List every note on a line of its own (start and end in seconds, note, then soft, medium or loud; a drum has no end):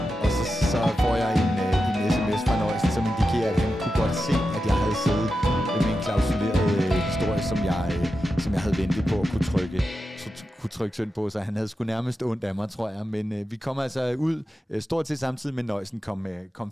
0.08 0.23 E3 soft
0.08 0.24 G#3 soft
0.08 0.25 D4 medium
0.08 0.25 E4 medium
0.08 0.19 B4 medium
0.08 0.25 C#5 medium
0.08 0.19 E5 medium
0.08 0.20 G#5 medium
0.08 muted upright bass stroke medium
0.08 ride medium
0.24 0.42 B1 loud
0.24 0.47 E3 medium
0.24 0.47 G#3 medium
0.24 0.46 D4 medium
0.24 0.44 E4 medium
0.24 0.45 B4 loud
0.24 0.38 B4 medium
0.24 0.39 E5 medium
0.24 0.39 B5 medium
0.24 kick loud
0.24 snare soft
0.24 ride medium
0.45 0.61 E3 soft
0.45 0.61 G#3 soft
0.45 0.62 D4 soft
0.45 0.62 E4 medium
0.45 0.57 B4 medium
0.45 0.84 D5 medium
0.45 0.57 E5 medium
0.45 0.57 G#5 medium
0.45 muted upright bass stroke medium
0.45 ride medium
0.61 0.79 C#2 loud
0.61 0.83 E2 medium
0.61 0.84 B2 medium
0.61 0.84 E3 medium
0.61 0.83 G#3 loud
0.61 0.82 D4 loud
0.61 0.81 E4 loud
0.61 0.76 B4 medium
0.61 0.76 E5 medium
0.61 0.76 G#5 loud
0.61 kick medium
0.61 snare medium
0.74 snare medium
0.82 0.98 E3 soft
0.82 0.99 G#3 soft
0.82 0.99 D4 medium
0.82 0.98 E4 medium
0.82 0.93 B4 medium
0.82 0.93 E5 medium
0.82 0.88 G#5 loud
0.82 0.94 G#5 medium
0.82 muted upright bass stroke medium
0.82 snare loud
0.98 1.16 B1 medium
0.98 1.21 B2 medium
0.98 1.21 D#3 medium
0.98 1.21 A3 medium
0.98 1.20 B3 medium
0.98 1.19 F#4 medium
0.98 1.12 B4 medium
0.98 1.12 D#5 medium
0.98 1.12 F#5 loud
0.98 1.72 F#5 loud
0.98 kick loud
0.98 ride medium
1.20 1.36 A3 medium
1.20 1.36 B3 medium
1.20 1.36 F#4 medium
1.20 1.30 B4 medium
1.20 1.30 D#5 medium
1.20 1.30 A5 loud
1.20 ride medium
1.35 1.53 E2 medium
1.35 1.58 B2 medium
1.35 1.58 D#3 loud
1.35 1.58 A3 medium
1.35 1.57 B3 medium
1.35 1.55 F#4 medium
1.35 1.50 B4 medium
1.35 1.50 D#5 medium
1.35 1.50 G#5 medium
1.35 snare loud
1.35 ride medium
1.57 1.71 A3 medium
1.57 1.73 B3 medium
1.57 1.73 F#4 medium
1.57 1.67 B4 medium
1.57 1.68 D#5 medium
1.57 1.68 F#5 medium
1.57 muted upright bass stroke medium
1.57 ride medium
1.72 1.90 F#2 loud
1.72 1.95 D#3 medium
1.72 1.95 A3 medium
1.72 1.94 B3 medium
1.72 1.93 F#4 medium
1.72 1.87 D#5 medium
1.72 1.96 F#5 loud
1.72 1.87 G#5 medium
1.72 kick loud
1.72 snare soft
1.72 ride medium
1.94 2.10 A3 soft
1.94 2.10 B3 medium
1.94 2.10 F#4 medium
1.94 2.04 B4 medium
1.94 2.09 D#5 medium
1.94 2.04 D#5 medium
1.94 2.05 F#5 medium
1.94 muted upright bass stroke medium
1.94 ride medium
2.09 2.27 G#1 loud
2.09 2.32 B2 medium
2.09 2.32 D#3 medium
2.09 2.33 A3 medium
2.09 2.32 B3 loud
2.09 2.30 F#4 medium
2.09 2.23 B4 medium
2.09 2.23 D#5 medium
2.09 2.34 D#5 loud
2.09 2.24 G#5 loud
2.09 snare loud
2.09 ride medium
2.31 2.47 A3 soft
2.31 2.48 B3 soft
2.31 2.47 F#4 medium
2.31 2.41 B4 medium
2.31 2.41 D#5 medium
2.31 2.42 F#5 medium
2.31 2.38 A5 loud
2.31 muted upright bass stroke medium
2.31 ride medium
2.46 2.64 A1 loud
2.46 2.69 A2 medium
2.46 2.69 E3 medium
2.46 2.69 G3 medium
2.46 2.68 C#4 medium
2.46 2.67 E4 medium
2.46 2.60 C#5 loud
2.46 2.60 E5 loud
2.46 3.21 G5 loud
2.46 2.61 A5 loud
2.46 kick loud
2.46 ride medium
2.68 2.83 G3 medium
2.68 2.84 C#4 medium
2.68 2.84 E4 medium
2.68 2.78 C#5 medium
2.68 2.78 E5 medium
2.68 2.78 F#5 loud
2.68 muted upright bass stroke medium
2.68 ride medium
2.83 3.01 D2 loud
2.83 3.06 A2 medium
2.83 3.06 E3 medium
2.83 3.06 G3 medium
2.83 3.06 C#4 medium
2.83 3.04 E4 loud
2.83 2.97 C#5 medium
2.83 2.97 E5 medium
2.83 2.97 A5 medium
2.83 snare loud
2.83 ride medium
3.05 3.21 G3 medium
3.05 3.21 C#4 medium
3.05 3.21 E4 medium
3.05 3.15 C#5 medium
3.05 3.15 E5 medium
3.05 3.15 B5 loud
3.05 muted upright bass stroke medium
3.05 ride medium
3.20 3.38 E2 loud
3.20 3.43 E3 medium
3.20 3.44 G3 medium
3.20 3.43 C#4 medium
3.20 3.41 E4 medium
3.20 3.34 C#5 medium
3.20 3.34 E5 medium
3.20 3.45 G5 loud
3.20 3.34 A5 medium
3.20 kick loud
3.20 snare soft
3.20 ride medium
3.42 3.58 G3 soft
3.42 3.58 C#4 soft
3.42 3.58 E4 medium
3.42 3.82 A4 loud
3.42 3.52 C#5 medium
3.42 3.52 E5 medium
3.42 3.52 F#5 medium
3.42 muted upright bass stroke medium
3.42 ride medium
3.57 3.75 D2 loud
3.57 3.80 A2 medium
3.57 3.81 E3 medium
3.57 3.81 G3 medium
3.57 3.80 C#4 medium
3.57 3.79 E4 medium
3.57 3.71 C#5 medium
3.57 3.71 E5 medium
3.57 3.71 G5 loud
3.57 kick medium
3.57 snare loud
3.57 ride loud
3.79 3.96 G3 soft
3.79 3.96 C#4 medium
3.79 3.95 E4 medium
3.79 3.89 C#5 medium
3.79 3.89 E5 medium
3.79 3.98 E5 loud
3.79 3.89 A5 medium
3.79 muted upright bass stroke medium
3.79 ride medium
3.94 4.12 E1 medium
3.94 4.17 E2 medium
3.94 4.17 B2 medium
3.94 4.18 E3 medium
3.94 4.18 G#3 medium
3.94 4.17 D4 medium
3.94 4.16 E4 loud
3.94 4.08 B4 medium
3.94 4.08 E5 medium
3.94 4.08 G#5 loud
3.94 kick loud
3.94 ride medium
3.98 4.20 D5 loud
4.16 4.32 G#3 medium
4.16 4.33 D4 medium
4.16 4.32 E4 medium
4.16 4.26 B4 loud
4.16 4.34 C#5 medium
4.16 4.26 E5 medium
4.16 4.26 B5 loud
4.16 muted upright bass stroke medium
4.16 ride medium
4.20 4.32 E3 medium
4.31 4.49 A1 loud
4.31 4.54 E2 medium
4.31 4.55 B2 medium
4.31 4.55 E3 medium
4.31 4.55 G#3 medium
4.31 4.54 D4 loud
4.31 4.52 E4 medium
4.31 4.45 B4 medium
4.31 4.56 C#5 loud
4.31 4.45 E5 medium
4.31 4.46 G#5 medium
4.31 snare loud
4.31 ride medium
4.53 4.67 E3 soft
4.53 4.68 G#3 medium
4.53 4.69 D4 medium
4.53 4.69 E4 medium
4.53 4.63 B4 medium
4.53 4.71 B4 medium
4.53 4.63 E5 medium
4.53 4.64 G#5 medium
4.53 muted upright bass stroke medium
4.53 ride medium
4.68 4.87 B1 loud
4.68 4.91 E3 medium
4.68 4.91 G#3 medium
4.68 4.91 D4 medium
4.68 4.89 E4 medium
4.68 4.83 B4 medium
4.68 4.93 B4 loud
4.68 4.83 E5 medium
4.68 4.83 G#5 medium
4.68 kick loud
4.68 ride loud
4.91 5.05 E3 soft
4.91 5.05 G#3 medium
4.91 5.06 D4 medium
4.91 5.06 E4 medium
4.91 5.01 B4 medium
4.91 5.07 C#5 medium
4.91 5.01 E5 medium
4.91 5.01 G#5 medium
4.91 ride medium
5.05 5.24 A1 loud
5.05 5.28 E2 medium
5.05 5.28 B2 medium
5.05 5.28 E3 medium
5.05 5.28 G#3 medium
5.05 5.28 D4 medium
5.05 5.27 E4 medium
5.05 5.20 B4 loud
5.05 5.30 D5 medium
5.05 5.20 E5 medium
5.05 5.20 G#5 loud
5.05 snare loud
5.05 ride medium
5.28 5.43 E3 soft
5.28 5.44 G#3 soft
5.28 5.44 D4 soft
5.28 5.43 E4 medium
5.28 5.38 B4 medium
5.28 5.45 B4 medium
5.28 5.38 E5 medium
5.28 5.38 G#5 medium
5.28 muted upright bass stroke medium
5.28 ride medium
5.43 5.61 E1 medium
5.43 5.65 E2 medium
5.43 5.66 B2 medium
5.43 5.66 E3 medium
5.43 5.66 G#3 medium
5.43 5.65 D4 loud
5.43 5.64 E4 medium
5.43 5.57 B4 loud
5.43 5.67 B4 medium
5.43 5.57 E5 medium
5.43 5.57 G#5 loud
5.43 kick loud
5.43 ride medium
5.65 5.80 E3 medium
5.65 5.80 G#3 soft
5.65 5.81 D4 medium
5.65 5.81 E4 medium
5.65 5.75 B4 medium
5.65 5.75 E5 medium
5.65 5.75 G#5 loud
5.65 muted upright bass stroke medium
5.65 ride medium
5.69 6.02 D5 medium
5.80 5.97 A1 medium
5.80 6.02 E2 medium
5.80 6.02 B2 medium
5.80 6.03 E3 medium
5.80 6.03 G#3 medium
5.80 6.02 D4 medium
5.80 6.01 E4 loud
5.80 5.94 B4 medium
5.80 5.94 E5 medium
5.80 5.95 B5 medium
5.80 snare loud
5.80 ride medium
6.02 6.17 E3 soft
6.02 6.18 G#3 soft
6.02 6.18 D4 medium
6.02 6.17 E4 medium
6.02 6.12 B4 medium
6.02 6.12 E5 medium
6.02 6.12 F#5 medium
6.02 muted upright bass stroke medium
6.02 ride medium
6.06 6.74 D#5 medium
6.17 6.34 B1 loud
6.17 6.39 D#3 medium
6.17 6.40 A3 medium
6.17 6.39 B3 medium
6.17 6.38 F#4 medium
6.17 6.31 B4 medium
6.17 6.31 D#5 medium
6.17 6.31 F#5 medium
6.17 kick loud
6.17 snare medium
6.29 snare medium
6.39 6.54 A3 soft
6.39 6.55 B3 medium
6.39 6.54 F#4 medium
6.39 6.49 B4 medium
6.39 6.49 D#5 medium
6.39 6.49 F#5 medium
6.54 6.71 F#2 medium
6.54 6.76 B2 loud
6.54 6.76 D#3 medium
6.54 6.77 A3 loud
6.54 6.76 B3 loud
6.54 6.74 F#4 loud
6.54 6.68 B4 loud
6.54 6.68 D#5 loud
6.54 6.68 A5 loud
6.54 kick medium
6.54 snare medium
6.67 snare medium
6.76 6.93 A3 medium
6.76 6.92 B3 medium
6.76 6.91 F#4 medium
6.76 6.86 B4 medium
6.76 6.86 D#5 medium
6.76 6.86 F#5 medium
6.76 snare loud
6.87 9.82 E1 medium
6.87 10.37 E2 medium
6.87 10.40 B2 medium
6.87 9.81 B4 medium
6.87 9.82 E5 medium
6.91 10.41 E3 loud
6.91 9.82 E5 medium
6.91 9.83 G#5 medium
6.91 kick loud
6.91 crash medium
6.96 10.41 G#3 medium
6.96 10.41 D4 medium
7.01 10.41 E4 medium
7.13 floor tom medium
7.20 snare medium
7.27 floor tom medium
7.37 snare medium
7.46 floor tom medium
7.54 snare medium
7.62 floor tom medium
7.70 snare medium
7.80 floor tom medium
7.89 snare medium
7.96 floor tom medium
8.03 snare medium
8.13 floor tom medium
8.23 snare medium
8.31 floor tom medium
8.38 snare medium
8.47 floor tom medium
8.57 snare medium
8.65 floor tom medium
8.72 snare medium
8.80 floor tom medium
8.90 snare medium
8.99 floor tom medium
9.06 snare medium
9.13 floor tom medium
9.23 snare medium
9.33 floor tom medium
9.41 snare medium
9.48 floor tom medium
9.56 snare loud
9.79 kick loud
9.79 crash loud